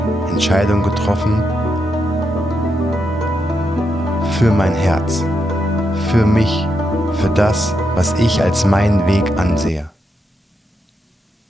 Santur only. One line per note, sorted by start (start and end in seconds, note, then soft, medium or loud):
0.00 1.49 B3 medium
0.00 0.28 D4 medium
0.00 0.63 B4 medium
0.22 1.21 D#4 medium
0.64 0.92 B4 medium
0.92 2.92 B4 medium
1.21 1.93 D#4 medium
1.50 3.78 B3 medium
1.93 2.28 D#4 medium
2.22 4.06 D4 medium
2.50 3.49 E4 medium
2.92 3.21 B4 medium
3.21 5.20 B4 medium
3.50 4.21 E4 medium
3.78 6.06 B3 medium
4.07 4.50 D4 medium
4.22 4.78 E4 medium
4.50 6.35 D4 medium
4.79 5.78 E4 medium
5.21 5.49 B4 medium
5.50 7.49 B4 medium
5.78 6.50 E4 medium
6.07 8.35 B3 medium
6.35 6.79 D4 medium
6.51 7.14 E4 medium
6.79 7.14 D4 medium
7.08 8.07 D#4 medium
7.50 7.78 B4 medium
7.78 9.69 B4 medium
8.07 8.70 D#4 medium
8.35 9.69 B3 medium
8.64 8.85 D4 medium
8.79 9.13 D#4 medium
9.07 9.69 D4 medium
9.36 9.69 E4 medium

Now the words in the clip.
Entscheidungen getroffen für mein Herz, für mich, für das, was ich als meinen Weg ansehe.